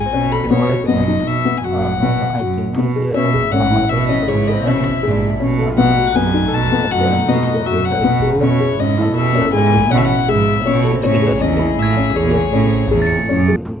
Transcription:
0.00 0.11 G#2 medium
0.00 0.34 G#5 medium
0.13 0.49 B2 medium
0.13 0.25 C#4 medium
0.32 0.44 A4 medium
0.32 0.51 B5 medium
0.50 0.86 B2 medium
0.50 0.63 B3 medium
0.50 0.86 C#5 medium
0.69 0.81 F#4 medium
0.88 1.24 F#2 medium
0.88 1.00 B3 medium
0.88 1.29 D#5 medium
1.08 1.31 D#4 medium
1.27 1.62 B2 medium
1.27 1.59 E5 medium
1.45 1.57 B3 medium
1.58 1.66 G#5 medium
1.64 2.00 F#2 medium
1.64 1.88 F#4 medium
1.64 2.77 F#5 medium
2.02 2.20 B2 medium
2.02 2.26 B3 medium
2.39 2.75 F#2 medium
2.39 2.63 F#4 medium
2.77 3.13 B2 medium
2.77 2.89 B3 medium
2.96 3.08 G#4 medium
3.14 3.50 B2 medium
3.14 5.75 C#3 medium
3.14 5.75 B3 medium
3.14 3.26 C#4 medium
3.14 5.76 E4 medium
3.14 3.53 E5 medium
3.34 3.46 G#4 medium
3.51 3.88 G#2 medium
3.51 3.64 C#4 medium
3.51 3.90 F#5 medium
3.71 3.95 E4 medium
3.89 4.26 B2 medium
3.89 4.08 E5 medium
4.06 4.21 C#4 medium
4.06 4.30 D#5 medium
4.06 4.89 B6 soft
4.28 4.63 G#2 medium
4.28 4.51 G#4 medium
4.28 4.49 C#5 medium
4.47 4.68 D#5 medium
4.65 4.83 B2 medium
4.65 4.89 C#4 medium
4.65 5.22 E5 medium
5.03 5.39 G#2 medium
5.03 5.27 G#4 medium
5.40 5.76 B2 medium
5.40 5.52 C#4 medium
5.59 5.71 A4 medium
5.77 8.38 B2 medium
5.77 6.14 B2 medium
5.77 8.38 A3 medium
5.77 5.90 B3 medium
5.77 8.38 D#4 medium
5.77 6.17 F#5 loud
5.97 6.08 F#4 medium
6.07 6.91 F#6 soft
6.15 6.51 F#2 medium
6.15 6.27 B3 medium
6.15 6.55 G#5 medium
6.34 6.58 D#4 medium
6.53 6.89 B2 medium
6.53 6.92 A5 loud
6.72 6.84 B3 medium
6.91 7.26 F#2 medium
6.91 7.14 F#4 medium
6.91 7.30 F#5 medium
7.29 7.46 B2 medium
7.29 7.52 B3 medium
7.29 7.67 D#5 medium
7.66 8.02 F#2 medium
7.66 7.90 F#4 medium
7.66 7.86 E5 medium
7.85 8.22 F#5 loud
8.04 8.39 B2 medium
8.04 8.16 B3 medium
8.22 8.34 G#4 medium
8.40 8.76 B2 medium
8.40 13.56 C#3 medium
8.40 11.01 B3 medium
8.40 8.53 C#4 medium
8.40 11.01 E4 medium
8.40 8.81 C#5 medium
8.60 8.72 G#4 medium
8.79 9.14 G#2 medium
8.79 8.91 C#4 medium
8.79 9.16 D#5 medium
8.98 9.21 E4 medium
9.15 9.51 B2 medium
9.15 9.51 E5 medium
9.35 9.47 C#4 medium
9.53 9.89 G#2 loud
9.53 9.77 G#4 medium
9.53 9.92 G#5 loud
9.90 10.09 B2 medium
9.90 10.14 C#4 medium
9.90 9.99 F#5 medium
9.97 10.06 E5 medium
10.05 10.30 F#5 medium
10.28 10.64 G#2 medium
10.28 10.52 G#4 medium
10.28 10.68 E5 medium
10.66 11.02 B2 medium
10.66 10.78 C#4 medium
10.66 10.95 C#5 medium
10.84 10.96 A4 medium
11.04 11.39 A2 medium
11.04 13.56 A3 medium
11.04 11.16 C#4 medium
11.04 13.56 G#4 medium
11.04 11.43 C#5 medium
11.22 11.34 G#4 medium
11.40 11.77 E2 loud
11.40 11.53 C#4 medium
11.40 11.81 D#5 medium
11.59 11.83 E4 medium
11.79 12.14 A2 medium
11.79 12.17 E5 medium
11.79 12.67 G#6 medium
11.97 12.09 C#4 medium
12.16 12.52 E2 loud
12.16 12.40 G#4 medium
12.16 13.29 C#5 medium
12.53 12.71 A2 loud
12.53 12.77 C#4 medium
12.91 13.27 E2 medium
12.91 13.15 G#4 medium
13.02 13.56 A6 medium
13.07 13.56 C#7 medium
13.29 13.56 F#2 loud
13.29 13.41 C#4 medium
13.48 13.56 G#4 medium

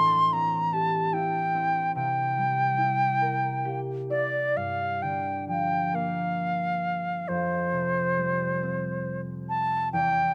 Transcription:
0.00 1.99 A2 medium
0.00 1.99 E3 soft
0.00 1.51 D4 soft
0.00 0.35 C6 medium
0.33 1.54 C4 soft
0.33 0.75 A#5 medium
0.73 3.09 G4 soft
0.73 1.15 A5 medium
1.13 2.78 E4 soft
1.13 1.95 G5 medium
1.54 4.54 C4 soft
1.95 4.60 C3 soft
1.95 3.80 G5 medium
2.38 4.60 G3 soft
2.78 4.09 E4 soft
3.21 5.33 A#4 soft
3.65 6.00 G4 soft
3.65 5.21 G5 soft
4.10 5.54 E4 soft
4.10 5.95 D5 medium
4.10 4.58 D5 medium
4.56 7.32 G2 soft
4.56 5.04 F5 medium
5.02 7.32 D3 soft
5.02 5.48 G5 medium
5.48 7.32 F3 soft
5.48 5.97 G5 medium
5.93 9.14 A#3 soft
5.93 7.30 F5 medium
7.28 9.97 F2 soft
7.28 9.21 C5 medium
7.72 9.97 C3 soft
8.18 9.97 G3 soft
8.63 10.34 C4 soft
9.49 9.89 A5 medium
9.93 10.34 E2 medium
9.93 10.34 G5 medium

